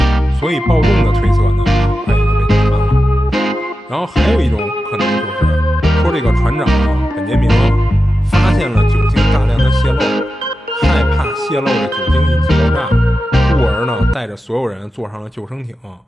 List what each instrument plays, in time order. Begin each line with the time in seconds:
0.00 fingered electric bass C2, clean electric guitar C3 G3 A#3 D#4 G4, grand piano D#4 G4 A#4
0.42 tonewheel organ F4
0.66 fingered electric bass A#1, clean electric guitar A#2
0.82 fingered electric bass G#1, clean electric guitar G#2 F3 A#3 D4 F4, grand piano D4 F4 A#4, tonewheel organ F4
1.24 fingered electric bass G1, clean electric guitar G2
1.66 fingered electric bass G1, clean electric guitar G2 F3 A#3 D4 F4, grand piano D4 F4 A#4
2.07 fingered electric bass G#1, clean electric guitar G#2, tonewheel organ G#4
2.49 fingered electric bass G#1, clean electric guitar G#2 G#3 C4 D#4 G#4, grand piano D#4 G#4 C5
2.91 fingered electric bass C2, clean electric guitar C3
3.32 clean electric guitar G#3 C4 D#4 G#4, grand piano D#4 G#4 C5, tonewheel organ F4
4.16 fingered electric bass D2, clean electric guitar D3 G#3 C4 F4 G#4, grand piano F4 G#4 C5
4.59 tonewheel organ G#4
4.99 clean electric guitar G#3 C4 F4 G#4, grand piano F4 G#4 C5, tonewheel organ C5
5.41 fingered electric bass D#2, clean electric guitar D#3
5.82 fingered electric bass D#2, clean electric guitar D#3 G3 A#3 D#4 G4, grand piano D#4 G4 A#4, tonewheel organ A#4
6.10 tonewheel organ G4
6.24 fingered electric bass A#1, clean electric guitar A#2, tonewheel organ F4
6.66 fingered electric bass C2, clean electric guitar C3 G3 A#3 D#4 G4, grand piano D#4 G4 A#4, tonewheel organ D#4
7.11 tonewheel organ D4
7.33 fingered electric bass A#1, clean electric guitar A#2
7.49 fingered electric bass G#1, clean electric guitar G#2 F3 A#3 D4 F4, grand piano D4 F4 A#4, tonewheel organ F4
7.91 fingered electric bass G1, clean electric guitar G2
8.32 fingered electric bass G1, clean electric guitar G2 F3 A#3 D4 F4, grand piano D4 F4 A#4, tonewheel organ D4
8.61 tonewheel organ F4
8.74 fingered electric bass G#1, clean electric guitar G#2, tonewheel organ G#4
9.03 tonewheel organ G#4
9.16 fingered electric bass G#1, clean electric guitar G#2 G#3 C4 D#4 G#4, grand piano D#4 G#4 C5, tonewheel organ A#4
9.57 fingered electric bass C2, clean electric guitar C3, tonewheel organ C5
9.85 tonewheel organ A#4
9.99 clean electric guitar G#3 C4 D#4 G#4, grand piano D#4 G#4 C5
10.41 tonewheel organ C5
10.68 tonewheel organ A#4
10.82 fingered electric bass D2, clean electric guitar D3 G#3 C4 F4 G#4, grand piano F4 G#4 C5
11.24 tonewheel organ G#4
11.66 clean electric guitar G#3 C4 F4 G#4, grand piano F4 G#4 C5, tonewheel organ C5
11.92 tonewheel organ C5
12.07 fingered electric bass D#2, clean electric guitar D#3
12.49 fingered electric bass D#2, clean electric guitar D#3 G3 A#3 D#4 G4, grand piano D#4 G4 A#4, tonewheel organ A#4
12.76 tonewheel organ C5
12.91 fingered electric bass A#1, clean electric guitar A#2, tonewheel organ A#4
13.32 fingered electric bass C2, clean electric guitar C3 G3 A#3 D#4 G4, grand piano D#4 G4 A#4, tonewheel organ C5
13.59 tonewheel organ A#4
14.00 fingered electric bass A#1, clean electric guitar A#2